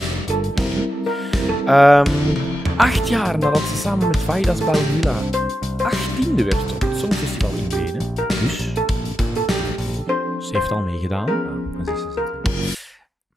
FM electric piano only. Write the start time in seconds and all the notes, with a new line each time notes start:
Already playing: G3 D4 F4 A#4
0.27 G3 D4 F4 A#4
0.56 G3 C4 E4 A#4
1.32 G3 C4 E4 A#4
2.05 F3 C4 E4 A4
2.94 G3 C4 E4 A4
5.02 G3 C4 D4 B4
5.11 C5
7.40 F3 A#3 D4 G4
10.06 F3 C4 D4 A4
11.26 E3 B3 C#4 G#4
11.32 F3
12.44 F#3 A#3 C#4 F4 A#4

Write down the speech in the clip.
Linkete. Ehm, acht jaar nadat ze samen met Vaidas Baumila achttiende werd op het Songfestival in Wenen. Dus, 26? ze heeft al meegedaan. Ah, en ze is 26.